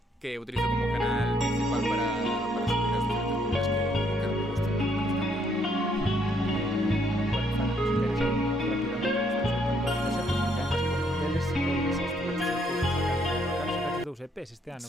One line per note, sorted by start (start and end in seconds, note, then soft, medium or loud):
0.55 1.17 A#1 medium
0.55 10.66 G#3 medium
0.55 3.91 A#3 medium
0.55 10.66 C#4 medium
0.55 1.41 A#4 medium
0.55 0.97 A#4 medium
1.00 1.80 G#4 medium
1.20 2.64 A#1 medium
1.41 1.82 C#4 medium
1.41 4.05 A#5 medium
1.83 2.25 D#4 medium
1.83 2.69 A#4 medium
2.25 2.68 F4 medium
2.67 3.48 A#1 medium
2.67 3.09 G#4 medium
2.67 3.50 A#4 medium
3.10 3.51 F4 medium
3.52 3.93 F#1 medium
3.52 3.94 F4 medium
3.52 4.34 C#5 medium
3.94 4.55 G#1 medium
3.94 7.29 F#3 medium
3.94 4.79 A#4 medium
4.57 6.02 G#1 medium
4.80 5.21 C#4 medium
5.21 5.64 D#4 medium
5.64 6.06 F4 medium
6.05 6.86 G#1 medium
6.05 6.48 F#4 medium
6.48 6.89 D#4 medium
6.90 7.31 G#1 medium
6.90 7.33 D#4 medium
7.32 7.93 A#1 medium
7.32 10.67 A#3 medium
7.32 8.17 A#4 medium
7.78 8.20 G#4 medium
7.96 9.40 A#1 medium
8.17 8.59 C#4 medium
8.17 9.06 A#4 medium
8.59 9.02 D#4 medium
9.03 9.44 F4 medium
9.03 10.16 C#5 medium
9.44 10.25 A#1 medium
9.44 9.86 G#4 medium
9.87 10.27 F4 medium
9.87 11.10 F6 medium
10.16 10.77 C5 medium
10.28 10.69 F#1 medium
10.28 10.71 F4 medium
10.70 11.31 F1 loud
10.70 14.04 F3 medium
10.70 14.04 D#4 medium
10.70 14.04 A#4 medium
10.70 11.56 A#4 medium
10.70 13.22 A#4 medium
10.70 14.04 C5 medium
11.34 12.78 F1 medium
11.55 11.98 C#4 medium
11.98 12.40 D#4 medium
12.40 12.82 F4 medium
12.40 14.04 G#6 medium
12.83 13.67 F1 medium
12.83 13.24 G#4 medium
13.25 13.66 F4 medium
13.67 14.04 G#1 medium
13.67 14.04 F4 medium